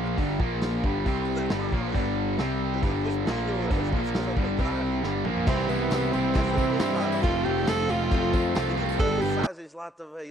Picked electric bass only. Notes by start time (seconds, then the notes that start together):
Already playing: A#1
0.18 G1
0.40 A#1
0.84 G1
1.06 C2
1.51 G1
1.73 A#1
1.94 G1
2.39 C2
2.83 G1
3.27 A#1
3.71 G1
3.93 A#1
4.37 G1
4.59 C2
5.03 G1
5.25 A#1
5.47 C2
5.69 C2
5.91 C2
6.14 C2
6.35 C2
6.57 C3
6.80 G2
7.24 F1
7.47 F1
7.68 F1
7.91 F1
8.11 F1
8.34 F2
8.56 C2
9.00 G1
9.23 G1